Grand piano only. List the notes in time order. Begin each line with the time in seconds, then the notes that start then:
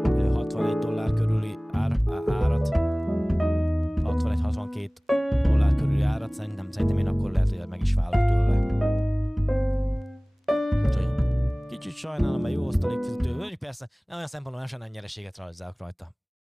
0.03 E3 A3 D4 F#4
0.57 E3 A3 D4 G#4
2.07 E4 G#4
2.27 F#4 A4
2.40 G#4 B4
2.61 B4 D5
2.72 E4 E5
3.07 F#3 G#3 D#5
3.40 D#4 D#5
4.08 B3 B4
5.09 C#4 C#5
5.44 E3 B3 D#4
6.79 G#3 A#3 E4
8.13 F4 F5
8.47 G3 A#3 C4
8.81 D#4 D#5
9.48 C4 C5
10.48 D4 D5
10.83 D3 A3 C#5
12.18 F3 G#3 D4
12.84 B3 B4